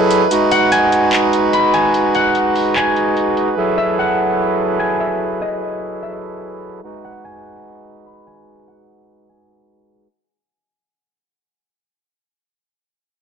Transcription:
Already playing: accordion F#3 E4 G#4 A4 B4, harp E5
0.11 closed hi-hat
0.31 accordion G#3 D#4 F#4, closed hi-hat
0.51 harp F#5, closed hi-hat
0.72 harp G#5, closed hi-hat
0.92 closed hi-hat
1.13 clap, closed hi-hat
1.33 closed hi-hat
1.53 harp B5, closed hi-hat
1.74 harp G#5, closed hi-hat
1.94 closed hi-hat
2.15 harp F#5, closed hi-hat
2.35 closed hi-hat
2.56 open hi-hat
2.76 harp G#5, clap, closed hi-hat
2.96 closed hi-hat
3.17 closed hi-hat
3.37 closed hi-hat
3.57 accordion F#3 E4 G#4 A4
3.78 harp E5
3.99 harp F#5
4.79 harp G#5
5.00 harp E5
5.42 harp D#5
6.03 harp E5
6.84 accordion G#3 D#4 F#4 B4
7.05 harp F#5
7.25 harp G#5
8.06 harp B5
8.27 harp G#5
8.68 harp F#5
9.29 harp G#5

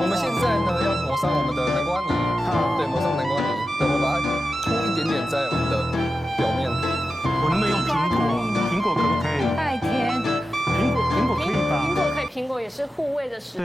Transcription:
Already playing: grand piano A1
0.00 violin E6
0.26 violin D6
0.36 grand piano E1, steel-string acoustic guitar E3 G3 C4 E4 A4
0.42 violin C6
0.69 violin E6
0.80 steel-string acoustic guitar E3 G3 C4 E4 A4
1.12 violin C6
1.23 grand piano D2, steel-string acoustic guitar D3 F3 C4 D4 A4
1.27 violin C6
1.53 violin D6
1.67 steel-string acoustic guitar D3 F3 C4 D4 A4
1.96 violin C6
2.09 grand piano A#1, steel-string acoustic guitar D3 F3 C4 D4 A4
2.38 violin A5
2.52 grand piano A1, steel-string acoustic guitar D3 F3 C4 D4 A4, violin C6
2.82 violin A5
2.95 grand piano G1, steel-string acoustic guitar D3 F3 B3 D4 G4
3.25 violin B5
3.37 steel-string acoustic guitar D3 F3 B3 D4 G4
3.67 violin D6
3.80 grand piano D2, steel-string acoustic guitar D3 F3 B3 D4 G4
4.24 steel-string acoustic guitar D3 F3 B3 D4 G4
4.53 violin E6
4.66 grand piano A1, steel-string acoustic guitar E3 G3 C#4 E4 A4
4.97 violin F6
5.06 steel-string acoustic guitar E3 G3 C#4 E4 A4, violin D#6
5.11 violin E6
5.50 grand piano E1, steel-string acoustic guitar E3 G3 C#4 E4 A4
5.93 steel-string acoustic guitar E3 G3 C#4 E4 A4
5.98 violin G5
6.25 violin G5
6.38 grand piano F1, steel-string acoustic guitar F3 C4 E4 A4
6.67 violin E6
6.82 steel-string acoustic guitar F3 C4 E4 A4
7.10 violin D6
7.23 grand piano C2, steel-string acoustic guitar F3 C4 E4 A4, violin C6
7.52 violin E6
7.67 steel-string acoustic guitar F3 C4 E4 A4
7.96 violin C6
8.10 grand piano A#1, steel-string acoustic guitar D3 F3 A#3 D4 A4
8.29 violin C#6
8.38 violin D6
8.55 steel-string acoustic guitar D3 F3 A#3 D4 A4
8.82 violin C6
8.96 grand piano F1, steel-string acoustic guitar D3 F3 A#3 D4 A4, violin C6
9.23 violin A#5
9.39 steel-string acoustic guitar D3 F3 A#3 D4 A4, violin G5
9.66 violin G5
9.82 grand piano A1, steel-string acoustic guitar D3 G3 D4 E4 A4, violin G5
10.09 violin E6
10.24 steel-string acoustic guitar D3 G3 D4 E4 A4, violin E6
10.53 violin D6
10.67 grand piano E1, steel-string acoustic guitar D3 G3 D4 E4 A4
10.95 violin C6
11.10 steel-string acoustic guitar D3 G3 D4 E4 A4
11.38 violin D6
11.53 grand piano D2, steel-string acoustic guitar D3 F3 C4 D4 A4
11.96 steel-string acoustic guitar D3 F3 C4 D4 A4

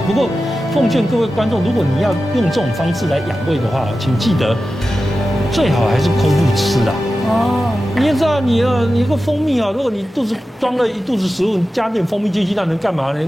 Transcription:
Already playing: grand piano F#1 F#2 C#4 E4 A4, double bass section F#2, harp F#2 C#3 C#4 A4 C#5, violin section B4 E5 A5
0.01 cello section F#3, viola section A3, harp E4, clarinet F#4, french horn section F#4, flute F#5
0.25 grand piano F#1 F#2, double bass section A2, harp C#3, cello section E3, viola section A3, clarinet E4, french horn section E4, violin section A4 F#5, flute E5
0.51 harp C#4
0.76 harp C#3, grand piano C#4 E4 A4, violin section C#5
1.02 harp C#4
1.29 grand piano G1 G2, double bass section G2, harp G2, cello section D3, viola section G3, clarinet D4, french horn section D4, violin section B4 D5 G5, flute D5
1.47 timpani G2
1.56 timpani G2, harp D3
1.67 timpani G2
1.76 timpani G2
1.84 timpani G2, harp B3, grand piano B3 D4 A4
1.93 timpani G2
2.03 timpani G2
2.12 timpani G2, harp D4
2.21 timpani G2
2.32 timpani G2
2.40 grand piano G1 G2, harp A4, oboe G5
2.50 timpani G2
2.60 timpani G2
2.68 timpani G2, harp B4
2.79 timpani G2
2.91 timpani G2
2.98 timpani G2, grand piano B3 D4 A4, harp A4, oboe F#5
3.11 timpani G2
3.21 timpani G2
3.27 timpani G2, harp D4
3.42 timpani G2
3.51 timpani G2
3.57 grand piano G1 G2, harp D3, oboe E5
3.62 timpani G2
3.73 timpani G2
3.84 timpani G2
3.88 harp B3
3.94 timpani G2
4.04 timpani G2
4.15 timpani G2
4.19 harp D3, grand piano B3 D4 A4, oboe D5
4.25 timpani G2
4.36 timpani G2
4.47 timpani G2, harp B3
4.58 timpani G2
4.69 timpani G2
4.82 harp G2, timpani G2, double bass section G2, grand piano G2, cello section G3, viola section B3, clarinet G4, french horn section G4, violin section B4 D5 A5, flute G5, concert bass drum, crash
4.89 timpani G2, harp G3, grand piano G3
4.96 timpani G2, harp B3, grand piano B3
5.03 timpani G2, harp D4, grand piano D4
5.09 timpani G2, harp A4, grand piano A4
5.15 timpani G2, harp D5, grand piano D5
5.22 timpani G2
5.29 timpani G2
5.35 timpani G2
5.41 timpani G2
5.48 timpani G2
5.54 timpani G2
5.60 timpani G2
5.67 timpani G2
5.72 timpani G2
5.79 timpani G2
5.85 timpani G2
5.92 timpani G2
5.98 timpani G2
6.05 timpani G2
6.12 timpani G2
6.19 timpani G2
6.26 timpani G2
6.32 timpani G2
6.39 timpani G2
6.45 timpani G2
6.51 timpani G2
6.57 timpani G2
6.63 timpani G2
6.70 timpani G2
6.75 timpani G2
6.82 timpani G2
6.89 timpani G2
6.95 timpani G2
7.02 timpani G2
7.08 timpani G2
7.14 timpani G2
7.21 timpani G2
7.27 timpani G2
7.33 timpani G2
7.40 timpani G2
7.46 timpani G2
7.53 timpani G2
7.59 timpani G2
7.66 timpani G2
7.72 timpani G2
7.78 timpani G2
7.84 timpani G2
7.91 timpani G2
7.98 timpani G2
8.04 timpani G2
8.11 timpani G2
8.17 timpani G2
8.24 timpani G2
8.30 timpani G2
8.37 timpani G2
8.44 timpani G2
8.51 timpani G2
8.57 timpani G2
8.64 timpani G2
8.70 timpani G2
8.76 timpani G2
8.83 timpani G2
8.89 timpani G2
8.96 timpani G2

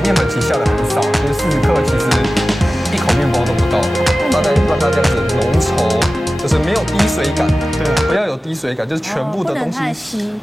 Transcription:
Already playing: picked electric bass A#1, string section D#3 D#4 G4 A#4, electric grand piano G3 A#3 D#4 A#4
0.05 synth arpeggio sound D#4, alto saxophone A#4, closed hi-hat
0.17 picked electric bass D#2, synth arpeggio sound D#3, alto saxophone A#4, kick, clap, closed hi-hat
0.29 electric grand piano G3 A#3 D#4 A#4, synth arpeggio sound A#3, closed hi-hat
0.41 picked electric bass D#2, synth arpeggio sound D#3, closed hi-hat
0.53 synth arpeggio sound D#4, alto saxophone G#4, closed hi-hat
0.66 picked electric bass G#1, electric grand piano G#2 G#3 C4 D#4 C5, synth arpeggio sound D#3, string section C4 G#4, kick, closed hi-hat
0.78 synth arpeggio sound C4, closed hi-hat
0.90 picked electric bass G#2, synth arpeggio sound D#3, alto saxophone G#4, closed hi-hat
1.02 electric grand piano G#2 G#3 C4 D#4 C5, synth arpeggio sound D#4, closed hi-hat
1.15 picked electric bass G#1, synth arpeggio sound D#3, kick, clap, closed hi-hat
1.27 synth arpeggio sound C4, closed hi-hat
1.39 picked electric bass G#1, electric grand piano G#2 G#3 C4 D#4 C5, synth arpeggio sound D#3, alto saxophone C5, closed hi-hat
1.51 synth arpeggio sound D#4, closed hi-hat
1.63 picked electric bass D#2, synth arpeggio sound D#3, alto saxophone G#4, kick, closed hi-hat
1.75 electric grand piano G#2 G#3 C4 D#4 C5, synth arpeggio sound C4, closed hi-hat
1.88 picked electric bass G#1, synth arpeggio sound C4, alto saxophone A#4, kick, closed hi-hat
2.00 electric grand piano G#2 G#3 C4 D#4 C5, synth arpeggio sound D#3, closed hi-hat
2.12 picked electric bass G#1, synth arpeggio sound G#3, alto saxophone G#4, kick, clap, closed hi-hat
2.24 electric grand piano G#2 G#3 C4 D#4 C5, synth arpeggio sound C5, snare, closed hi-hat
2.37 picked electric bass G#1, synth arpeggio sound C4, snare, closed hi-hat
2.49 synth arpeggio sound G#3, snare, closed hi-hat
2.61 picked electric bass F1, synth arpeggio sound F3, string section F3 F4 C5, electric grand piano G#3 C4 F4 C5, kick, closed hi-hat, crash
2.73 synth arpeggio sound C4, closed hi-hat
2.85 picked electric bass F2, synth arpeggio sound F3, closed hi-hat
2.98 electric grand piano G#3 C4 F4 C5, synth arpeggio sound F4, closed hi-hat
3.10 picked electric bass F1, synth arpeggio sound F3, alto saxophone F4, kick, clap, closed hi-hat
3.22 synth arpeggio sound C4, closed hi-hat
3.34 picked electric bass F1, synth arpeggio sound F3, electric grand piano G#3 C4 F4 C5, closed hi-hat
3.46 synth arpeggio sound F4, alto saxophone F4, closed hi-hat
3.58 picked electric bass F1, synth arpeggio sound F3, kick, closed hi-hat
3.71 electric grand piano G#3 C4 F4 C5, synth arpeggio sound C4, closed hi-hat
3.83 picked electric bass F2, synth arpeggio sound F3, closed hi-hat
3.95 synth arpeggio sound F4, alto saxophone C5, closed hi-hat
4.07 picked electric bass F1, synth arpeggio sound F3, alto saxophone C5, kick, clap, closed hi-hat
4.19 electric grand piano G#3 C4 F4 C5, synth arpeggio sound C4, closed hi-hat
4.32 picked electric bass F1, synth arpeggio sound F3, closed hi-hat
4.44 synth arpeggio sound F4, alto saxophone G#4, closed hi-hat
4.56 picked electric bass F1, synth arpeggio sound F3, electric grand piano G#3 C4 F4 C5, kick, closed hi-hat
4.68 synth arpeggio sound C4, closed hi-hat
4.80 picked electric bass F2, synth arpeggio sound F3, alto saxophone A#4, closed hi-hat
4.93 electric grand piano G#3 C4 F4 C5, synth arpeggio sound F4, closed hi-hat
5.05 picked electric bass F1, synth arpeggio sound F3, kick, clap, closed hi-hat
5.17 synth arpeggio sound C4, closed hi-hat
5.29 picked electric bass F1, synth arpeggio sound F3, electric grand piano G#3 C4 F4 C5, alto saxophone G#4, closed hi-hat
5.42 synth arpeggio sound F4, closed hi-hat
5.54 picked electric bass F1, synth arpeggio sound F3, alto saxophone G4, kick, closed hi-hat
5.66 electric grand piano G#3 C4 F4 C5, synth arpeggio sound C4, closed hi-hat
5.78 picked electric bass F2, synth arpeggio sound F3, alto saxophone G#4, closed hi-hat
5.90 synth arpeggio sound F4, closed hi-hat
6.02 picked electric bass F1, synth arpeggio sound F3, alto saxophone F4, kick, clap, closed hi-hat
6.15 electric grand piano G#3 C4 F4 C5, synth arpeggio sound C4, closed hi-hat
6.27 picked electric bass F1, synth arpeggio sound F3, closed hi-hat
6.39 synth arpeggio sound F4, closed hi-hat
6.51 picked electric bass D#2, synth arpeggio sound D#3, string section D#3 D#4 G4 A#4, electric grand piano G3 A#3 D#4 A#4, kick, closed hi-hat
6.64 synth arpeggio sound A#3, closed hi-hat
6.75 picked electric bass A#1, synth arpeggio sound D#3, closed hi-hat
6.88 electric grand piano G3 A#3 D#4 A#4, synth arpeggio sound D#4, closed hi-hat
7.00 picked electric bass D#2, synth arpeggio sound D#3, alto saxophone D#4, kick, clap, closed hi-hat
7.12 synth arpeggio sound A#3, closed hi-hat
7.24 picked electric bass D#2, synth arpeggio sound D#3, electric grand piano G3 A#3 D#4 A#4, closed hi-hat
7.37 alto saxophone D#4, synth arpeggio sound D#4, closed hi-hat
7.49 picked electric bass D#2, synth arpeggio sound D#3, kick, closed hi-hat
7.61 electric grand piano G3 A#3 D#4 A#4, synth arpeggio sound A#3, closed hi-hat
7.73 picked electric bass A#1, synth arpeggio sound D#3, closed hi-hat
7.85 synth arpeggio sound D#4, alto saxophone A#4, closed hi-hat
7.97 picked electric bass D#2, synth arpeggio sound D#3, alto saxophone A#4, kick, clap, closed hi-hat
8.10 electric grand piano G3 A#3 D#4 A#4, synth arpeggio sound A#3, closed hi-hat

